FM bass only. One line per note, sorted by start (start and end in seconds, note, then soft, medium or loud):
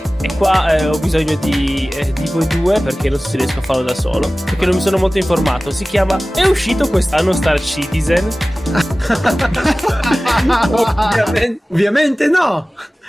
0.30 0.61 C2 medium
0.69 0.98 C2 loud
1.04 1.13 D2 loud
1.28 1.38 G2 medium
1.43 1.97 D2 medium
2.41 2.48 C2 medium
2.76 2.85 C2 medium
3.00 3.10 E2 loud
3.25 3.35 A2 medium
3.40 3.93 E2 medium
4.23 4.54 E2 medium
4.63 4.92 E2 loud
4.97 5.07 A1 loud
5.22 5.31 D2 medium
5.36 5.90 A1 medium
6.35 6.41 G1 medium
6.69 6.87 A1 loud
6.94 7.03 C2 loud
7.18 7.28 E2 medium
7.33 7.87 C2 medium
8.17 8.48 C2 medium
8.56 8.85 C2 loud
8.91 9.00 D2 loud
9.15 9.25 G2 medium
9.30 9.83 D2 medium
10.28 10.35 C2 medium
10.63 10.72 C2 medium
10.87 10.97 E2 loud
11.12 11.22 A2 medium
11.27 11.44 E2 medium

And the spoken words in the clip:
E qua eh, ho bisogno di, eh, di voi due perché non so se riesco a farlo da solo. Perché non mi sono molto informato. Si chiama. È uscito quest'anno Star Citizen? ovviamente, ovviamente no.